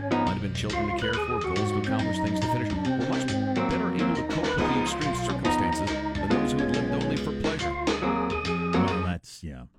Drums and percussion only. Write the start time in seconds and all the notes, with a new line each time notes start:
0.11 ride
0.26 kick, ride
0.55 kick, ride
0.69 kick, hi-hat pedal, ride
0.98 ride
1.13 kick, ride
1.41 ride
1.56 kick, hi-hat pedal, ride
1.84 ride
1.99 kick, ride
2.26 ride
2.41 kick, hi-hat pedal, ride
2.70 kick, ride
2.85 kick, ride
2.99 snare
3.12 snare, ride
3.28 kick, hi-hat pedal, ride
3.55 ride
3.70 kick, ride
3.99 ride
4.15 hi-hat pedal
4.29 snare
4.43 snare
4.58 kick, crash
4.86 ride
5.01 kick, hi-hat pedal, ride
5.29 ride
5.44 kick, ride
5.72 ride
5.87 kick, snare, hi-hat pedal, ride
6.15 kick, ride
6.30 kick, ride
6.58 ride
6.73 kick, hi-hat pedal, ride
7.01 ride
7.16 kick, ride
7.44 snare, ride
7.59 kick, hi-hat pedal, ride
7.87 snare, ride
8.30 kick, ride
8.45 kick, hi-hat pedal, ride
8.73 ride
8.88 kick, ride